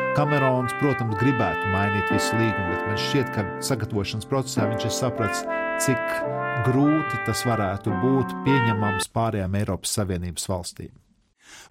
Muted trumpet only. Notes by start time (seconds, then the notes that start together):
Already playing: C5
0.24 A4
0.53 G4
1.08 A4
5.16 F4
5.45 E4
6.30 F4
6.83 G4
8.47 A#4
8.76 A4